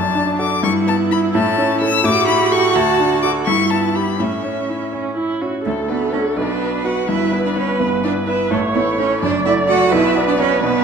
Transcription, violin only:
Already playing: A5
0.40 D6
0.64 C#6
0.88 A5
1.11 B5
1.35 A5
1.81 E6
2.05 D6
2.28 B5
2.52 C#6
2.76 A5
3.22 D6
3.46 C#6
3.70 A5
3.96 B5
4.20 E5
5.66 A4
5.89 B4
6.12 C#5
6.36 D5
6.84 F#5
7.08 E5
7.44 D5
7.56 C#5
7.80 B4
8.04 D5
8.27 E5
8.51 A4
8.74 B4
8.98 C#5
9.22 D5
9.45 E5
9.68 F#5
9.92 E5
10.28 D5
10.39 C#5
10.63 B4

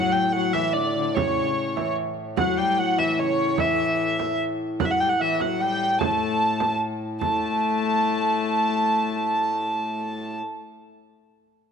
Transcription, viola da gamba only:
Already playing: F#3
0.34 F#3
0.54 E3
0.76 D3
0.96 D3
1.16 C#3
1.77 E3
2.38 F#3
2.58 G3
2.78 F#3
2.98 E3
3.18 C#3
3.59 E3
4.79 F#3
4.89 F#3
5.00 G3
5.21 E3
5.41 F#3
5.60 G3
6.00 A3
7.21 A3

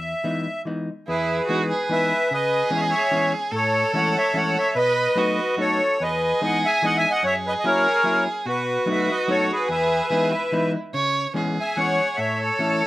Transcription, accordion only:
Already playing: E5
1.08 G#4 B4
1.91 B4 E5
2.33 B4 D#5
2.75 C#5 E5
2.81 D#5
2.89 C#5 E5
3.54 A4 C#5
3.95 C#5 F#5
4.17 C#5 E5
4.35 C#5 F#5
4.57 C#5 E5
4.75 B4 D#5
5.59 A4 C#5
6.01 B4 D#5
6.43 D#5 F#5
6.65 E5 G#5
6.84 D#5 F#5
6.96 E5 G#5
7.10 D#5 F#5
7.24 C#5 E5
7.47 B4 D#5
7.59 D#5
7.66 A#4 C#5
8.48 F#4 B4
8.90 B4 E5
9.10 B4 D#5
9.30 A4 C#5
9.52 G#4 B4
9.71 B4 E5
11.59 E5 G#5
11.76 C#5 F#5
12.17 C#5 E5
12.40 A4 C#5

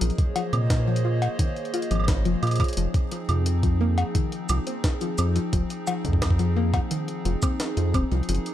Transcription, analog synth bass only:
0.01 A#1
0.53 A#2
1.91 G#1
2.25 F1
2.43 A#2
2.77 F1
3.29 F2
4.49 C2
5.18 F2
5.53 F1
6.05 F2
7.25 F1
7.77 F2
7.94 D#1
8.11 C2
8.29 F#1

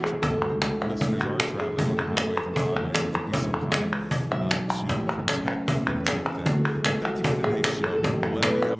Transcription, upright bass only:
Already playing: E2
0.22 D2
0.52 C#2
1.20 A1
1.78 A1
2.07 F#1
2.75 E2
3.34 E1
3.63 C#2
4.31 B1
4.90 A1
5.19 F#1
5.87 E2
6.46 D2
6.75 C#2
7.44 A1
8.03 A1
8.33 F#1

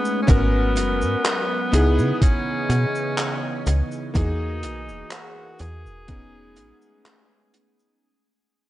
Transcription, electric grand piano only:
Already playing: B3 C#4 D#4 G#4
0.27 B3 C#4 F#4 A#4
1.72 B3 D#4 E4 G#4
4.14 A#3 D#4 F#4 G#4
6.08 B3 C#4 D#4 G#4

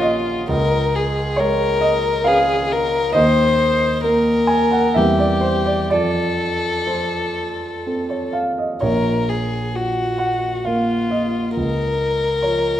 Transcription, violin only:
Already playing: F4
0.50 A#4
0.95 G#4
1.40 A#4
2.27 G#4
2.72 A#4
3.15 C5
4.05 A#4
4.96 G4
5.92 A4
8.83 A#4
9.29 G#4
9.75 F#4
10.66 F4
11.57 A#4

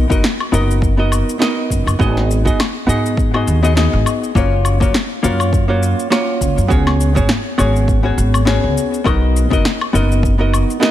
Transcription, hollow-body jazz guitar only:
0.10 B3 D#4 F#4 A#4 D#5
0.52 B3 D#4 F#4 A#4 D#5
0.97 B3 D#4 F#4 A#4 D#5
1.39 B3 D#4 F#4 A#4 D#5
1.99 B3 D#4 F#4 G#4 D#5
2.45 B3 D#4 F#4 G#4 D#5
2.87 B3 D#4 F#4 G#4 D#5
3.34 B3 D#4 F#4 G#4 D#5
3.63 B3 D#4 F#4 G#4 D#5
3.75 B3 D#4 F#4 G#4 D#5
4.35 A#3 C#4 F4 F#4 C#5
4.80 A#3 C#4 F4 F#4 C#5
5.23 A#3 C#4 F4 F#4 C#5
5.68 A#3 C#4 F4 F#4 C#5
6.10 A#3 C#4 F4 F#4 C#5
6.68 B3 C#4 F#4 G#4 C#5
7.15 B3 C#4 F#4 G#4 C#5
7.58 B3 C#4 F#4 G#4 C#5
8.03 B3 C#4 F#4 G#4 C#5
8.45 B3 C#4 F#4 G#4 C#5
9.04 B3 D#4 F#4 A#4 D#5
9.50 B3 D#4 F#4 A#4 D#5
9.93 B3 D#4 F#4 A#4 D#5
10.38 B3 D#4 F#4 A#4 D#5
10.80 B3 D#4 F#4 A#4 D#5

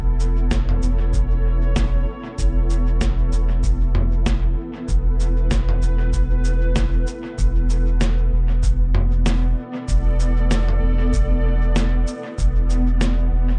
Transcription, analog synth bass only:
Already playing: E1
0.83 E1
2.39 E1
3.32 E1
4.89 E1
5.82 E1
7.38 E1
8.32 E1
9.88 E1
10.82 E1
12.38 E1
13.32 E1

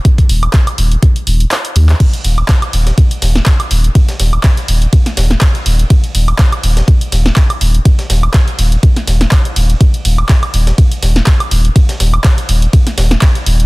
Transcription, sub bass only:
0.29 D#1
0.78 D#1
1.27 D#1
1.76 D#2
2.24 D#1
2.73 D#1
3.22 D#1
3.71 D#1
4.20 D#1
4.68 D#1
5.17 D#1
5.66 D#1
6.15 D#1
6.64 D#1
7.12 D#1
7.61 D#1
8.10 D#1
8.59 D#1
9.07 D#1
9.56 D#1
10.05 D#1
10.54 D#1
11.03 D#1
11.51 D#1
12.00 D#1
12.49 D#1
12.98 D#1
13.46 D#1

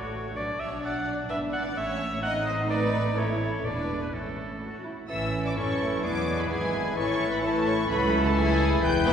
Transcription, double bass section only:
Already playing: A1
0.38 B1
1.30 G#1
1.76 A1
3.65 E1
4.14 A1
5.10 A1
5.57 F#1
6.03 E1
6.50 G#1
6.97 A1
7.90 C#2
8.83 E1

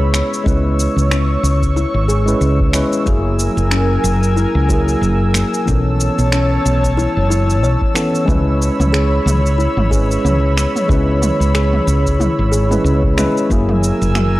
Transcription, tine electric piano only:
Already playing: G#3 C#4 E4 B4
0.44 G#3 C#4 E4 B4
2.26 G#3 C#4 E4 B4
2.74 G#3 C#4 E4 B4
3.05 F#3 A#3 E4 G#4
4.69 F#3 A#3 E4 G#4
5.66 E3 B3 C#4 A4
7.94 E3 B3 C#4 A4
8.25 G#3 C#4 E4 B4
9.89 G#3 C#4 E4 B4
10.88 G#3 C#4 E4 B4
12.70 G#3 C#4 E4 B4
13.17 G#3 C#4 E4 B4
13.50 F#3 A#3 E4 G#4

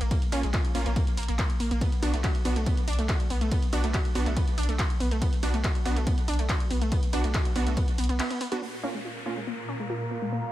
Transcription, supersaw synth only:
0.32 A#3 C#4 F4
0.75 A#3 C#4 F4
2.03 B3 D4 F#4
2.45 B3 D4 F#4
3.73 B3 D4 F#4
4.15 B3 D4 F#4
5.43 B3 D4 F#4
5.85 B3 D4 F#4
7.13 B3 D4 F#4
7.56 B3 D4 F#4
8.52 B3 D4 F#4
8.83 A#3 C#4 F4
9.26 A#3 C#4 F4

